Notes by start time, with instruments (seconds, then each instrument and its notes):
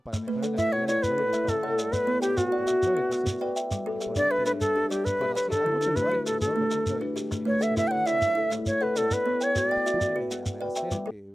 0.13 kalimba A3, shekere
0.27 kalimba A3 B4
0.43 kalimba A4 F#5, shekere
0.57 kalimba E4, native american-style wooden flute E5, shekere
0.72 native american-style wooden flute C#5, kalimba C#5 F#5
0.87 kalimba E4 D5, native american-style wooden flute C#5, shekere
1.03 native american-style wooden flute B4, shekere
1.18 kalimba E4 A4
1.33 kalimba A3 E5, shekere
1.48 native american-style wooden flute A4, shekere
1.63 kalimba A4 C#5 F#5
1.78 kalimba D5, shekere
1.92 kalimba B3, native american-style wooden flute B4, shekere
2.07 kalimba B3 C#5
2.22 native american-style wooden flute G4, kalimba B4 G5, shekere
2.37 kalimba F#4, native american-style wooden flute F#4, shekere
2.52 kalimba D5 F#5
2.67 kalimba F#4 E5, shekere
2.83 shekere
2.97 kalimba F#4 B4
3.11 kalimba B3 F#5, shekere
3.26 shekere
3.41 kalimba B4 D5 G5
3.56 kalimba E5 G5, shekere
3.71 kalimba G3, shekere
3.86 kalimba G3 A4
4.01 kalimba G4 E5, shekere
4.16 kalimba D4, native american-style wooden flute D5, shekere
4.31 kalimba B4 E5, native american-style wooden flute B4
4.46 kalimba D4 C#5, native american-style wooden flute B4, shekere
4.60 native american-style wooden flute A4, shekere
4.76 kalimba D4 G4
4.90 kalimba G3 D5, native american-style wooden flute G4, shekere
5.05 native american-style wooden flute B4, shekere
5.21 kalimba G4 B4 E5
5.35 native american-style wooden flute B4, kalimba C#5 E5, shekere
5.50 kalimba D3, native american-style wooden flute A4, shekere
5.66 kalimba D3 E4
5.81 kalimba D4 B4, shekere
5.96 kalimba A3, native american-style wooden flute B4, shekere
6.11 kalimba F#4 B4
6.26 kalimba A3 G4, native american-style wooden flute A4, shekere
6.41 native american-style wooden flute A4, shekere
6.56 kalimba A3 D4
6.71 kalimba D3 A4, shekere
6.86 shekere
7.01 kalimba D4 F#4 B4
7.16 kalimba G4 B4, shekere
7.31 kalimba A3, shekere
7.45 kalimba A3 B4, native american-style wooden flute C#5
7.61 kalimba A4 F#5, native american-style wooden flute E5, shekere
7.77 kalimba E4, native american-style wooden flute E5, shekere
7.88 kalimba C#5 F#5, native american-style wooden flute F#5 G5
8.06 kalimba E4 D5, native american-style wooden flute E5, shekere
8.22 shekere
8.35 kalimba E4 A4
8.50 kalimba A3 E5, shekere
8.66 native american-style wooden flute C#5, shekere
8.81 kalimba A4 C#5 F#5, native american-style wooden flute B4
8.96 native american-style wooden flute A4, kalimba D5 F#5, shekere
9.11 kalimba B3, native american-style wooden flute B4, shekere
9.26 kalimba B3 C#5
9.41 kalimba B4 G5, native american-style wooden flute C#5, shekere
9.56 kalimba F#4, native american-style wooden flute C#5, shekere
9.70 native american-style wooden flute D5, kalimba D5 G5
9.86 kalimba F#4 E5, shekere
10.01 shekere
10.16 kalimba F#4 B4
10.31 kalimba B3 F#5, shekere
10.46 shekere
10.61 kalimba B4 D5 G5
10.76 kalimba E5 G5, shekere
10.91 kalimba G3, shekere
11.06 kalimba G3 A4